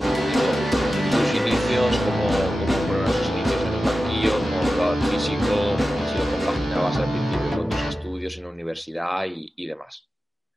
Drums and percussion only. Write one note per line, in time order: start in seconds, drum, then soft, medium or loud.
0.15 ride loud
0.33 snare loud
0.33 ride loud
0.53 ride medium
0.72 kick loud
0.72 snare loud
0.72 ride loud
0.93 ride medium
1.11 snare loud
1.11 ride loud
1.33 snare medium
1.51 kick loud
1.51 snare loud
1.51 floor tom medium
1.51 crash loud
1.71 floor tom medium
1.90 kick loud
1.90 snare loud
1.90 floor tom medium
2.09 floor tom medium
2.29 kick loud
2.29 snare loud
2.29 floor tom medium
2.48 floor tom medium
2.67 kick loud
2.67 snare loud
2.67 floor tom medium
2.87 floor tom medium
3.06 kick loud
3.06 snare loud
3.06 floor tom medium
3.25 floor tom medium
3.44 kick loud
3.44 snare loud
3.44 floor tom medium
3.64 floor tom medium
3.84 kick medium
3.84 snare loud
3.84 floor tom medium
4.04 floor tom medium
4.23 kick loud
4.23 snare loud
4.23 floor tom medium
4.43 floor tom medium
4.62 kick loud
4.62 snare loud
4.62 floor tom medium
4.81 floor tom medium
5.01 kick loud
5.01 snare loud
5.01 floor tom medium
5.21 floor tom medium
5.40 kick medium
5.40 snare medium
5.40 floor tom medium
5.60 floor tom medium
5.78 kick loud
5.78 snare loud
5.78 floor tom medium
5.99 floor tom medium
6.17 kick loud
6.17 snare medium
6.39 snare medium
6.56 kick loud
6.75 high tom medium
6.95 kick medium
6.95 mid tom medium
7.33 kick loud
7.33 floor tom medium
7.52 floor tom medium
7.71 kick loud
7.71 crash medium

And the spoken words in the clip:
un poquito tus inicios, cómo, cómo fueron esos inicios en los banquillos, como preparador físico, si lo compaginabas al principio con tus estudios en la universidad y demás.